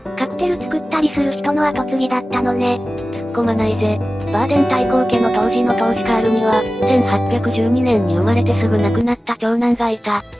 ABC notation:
X:1
M:4/4
L:1/8
Q:"Swing 16ths" 1/4=107
K:G
V:1 name="Steel-string acoustic guitar"
z8 | z6 z E | F2 F2 G F A B | G2 z4 z E |]
V:2 name="Nylon-string guitar"
[G,F] D B, B, G, D B,2 | [G,,G] B, E, G, G,, B, E,2 | G, B, B, D G, F B, D | G,, G, E, B, G,, E E, B, |]